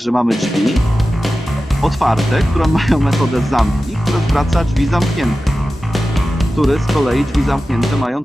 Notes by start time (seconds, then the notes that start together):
0.31 snare
0.42 snare
0.54 snare
0.66 snare
0.76 A1, kick, open hi-hat
1.00 kick, open hi-hat
1.13 A1
1.23 snare, open hi-hat
1.46 C#2, open hi-hat
1.70 C#2, kick, open hi-hat
1.94 open hi-hat
2.06 A1
2.17 snare, open hi-hat
2.41 E2, kick, open hi-hat
2.64 A1, kick, open hi-hat
2.88 kick, open hi-hat
3.01 A1
3.11 snare, open hi-hat
3.35 C#2, open hi-hat
3.59 C#2, kick, open hi-hat
3.83 open hi-hat
3.95 A1
4.06 snare, open hi-hat
4.20 snare
4.29 E2, kick, open hi-hat
4.52 A1, kick, open hi-hat
4.76 kick, snare, open hi-hat
4.88 A1
5.00 snare, open hi-hat
5.23 C#2, open hi-hat
5.47 C#2, kick, open hi-hat
5.70 open hi-hat
5.83 A1
5.93 snare, open hi-hat
6.17 E2, kick, open hi-hat
6.40 A1, kick, open hi-hat
6.64 kick, open hi-hat
6.75 A1
6.88 snare, open hi-hat
7.11 C#2, open hi-hat
7.34 C#2, kick, open hi-hat
7.58 open hi-hat
7.70 A1
7.82 snare, open hi-hat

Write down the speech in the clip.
że mamy drzwi otwarte, które mają metodę zamknij, która zwraca drzwi zamknięte które z kolei drzwi zamknięte mają